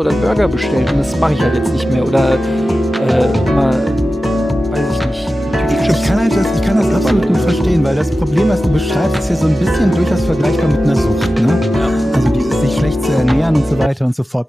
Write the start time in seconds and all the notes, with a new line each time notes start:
Already playing: C#3 E3 G#3 B3 D#4 E4 F#4 B4 D#5
0.10 B1 G#3 D#4 E4 F#4 B4, cross-stick, open hi-hat, shaker
0.25 shaker
0.36 C#2, kick, shaker
0.51 shaker
0.62 G#3 D#4 E4 F#4 C#5, open hi-hat, shaker
0.76 C#2, shaker
0.88 B1, kick, clap, shaker
1.02 shaker
1.14 C#2, open hi-hat, shaker
1.29 shaker
1.40 D2 D3 F3 A3 C4 E4 F4 G4 C5 E5, shaker
1.54 shaker
1.65 D2, open hi-hat, shaker
1.80 cross-stick, shaker
1.91 shaker
2.06 shaker
2.17 C2 A3 E4 F4 G4 C5, open hi-hat, shaker
2.32 A3 E4 F4 G4 C5, cross-stick, shaker
2.43 shaker
2.58 shaker
2.69 D2 A3 E4 F4 G4 A4, open hi-hat, shaker
2.84 shaker
2.95 G4 E5, clap, shaker
3.09 E2 A4 F5, cross-stick, snare, shaker
3.20 C2 B4 G5, open hi-hat, shaker
3.35 D2 C5 A5, snare, mid tom, shaker
3.47 B1 A3 B3 D4 E4 F#4 C#5, kick, shaker
3.61 shaker
3.72 open hi-hat, shaker
3.87 B1, cross-stick, shaker
3.98 kick, shaker
4.13 shaker
4.23 A1 A3 D4 E4 F#4 C#5, cross-stick, open hi-hat, shaker
4.38 shaker
4.49 B1, kick, shaker
4.64 shaker
4.76 A3 D4 E4 F#4 C#5, open hi-hat, shaker
4.90 B1, shaker
5.02 A1, kick, clap, shaker
5.16 shaker
5.27 B1, open hi-hat, shaker
5.42 shaker
5.53 B1 A3 D4 E4 F#4 E5, kick, shaker
5.68 shaker
5.79 B1, open hi-hat, shaker
5.94 cross-stick, shaker
6.05 kick, shaker
6.20 shaker
6.31 A1 A3 D4 E4 F#4 E5, open hi-hat, shaker
6.45 A3 D4 E4 F#4 C#5, cross-stick, shaker
6.56 kick, shaker
6.71 shaker
6.82 B1 A3 D4 E4 F#4 G4, open hi-hat, shaker
6.90 G#4
6.97 shaker
7.08 kick, clap, shaker
7.23 cross-stick, shaker
7.34 C#2 C#3 G#3 B3 C#4 D#4 E4 F#4 B4 D#5, open hi-hat, shaker
7.48 snare, shaker
7.60 C#2, kick, shaker
7.74 shaker
7.85 open hi-hat, shaker
8.00 C#2, cross-stick, shaker
8.12 kick, shaker
8.26 shaker
8.37 B1 G#3 D#4 E4 F#4 B4, cross-stick, open hi-hat, shaker
8.52 shaker
8.63 C#2, kick, shaker
8.78 shaker
8.89 G#3 D#4 E4 F#4 C#5, open hi-hat, shaker
9.04 C#2, shaker
9.15 B1, kick, clap, shaker
9.30 shaker
9.41 C#2, open hi-hat, shaker
9.56 shaker
9.67 D2 D3 F3 A3 C4 E4 F4 G4 B4, kick, shaker
9.74 C5
9.81 shaker
9.92 D2, open hi-hat, shaker
10.07 cross-stick, shaker
10.19 kick, shaker
10.33 shaker
10.44 C2 A3 E4 F4 G4 B4, open hi-hat, shaker
10.59 A3 E4 F4 G4 C5, cross-stick, shaker
10.70 kick, shaker
10.85 shaker
10.96 D2 A3 E4 F4 G4 C5, kick, open hi-hat, shaker
11.11 shaker
11.22 E2, kick, clap, shaker
11.36 cross-stick, snare, shaker
11.48 D2 A3 E4 F4 G4 C5, open hi-hat, shaker
11.62 snare, mid tom, shaker
11.74 B1 A3 B3 D4 E4 F#4 C#5, kick, shaker
11.88 high agogo, shaker
11.99 open hi-hat, shaker
12.14 B1, cross-stick, high agogo, shaker
12.26 kick, low woodblock, shaker
12.40 high agogo, shaker
12.51 A1 A3 D4 E4 F#4 B4, cross-stick, open hi-hat, shaker
12.66 shaker
12.77 B1, kick, high agogo, shaker
12.92 shaker
13.03 A3 D4 E4 F#4 A4, open hi-hat, high agogo, shaker
13.17 B1, shaker
13.29 A1, kick, clap, high agogo, low woodblock, shaker
13.44 shaker
13.55 B1, open hi-hat, high agogo, shaker
13.70 shaker
13.81 B1 A3 D4 E4 F#4 B4, kick, shaker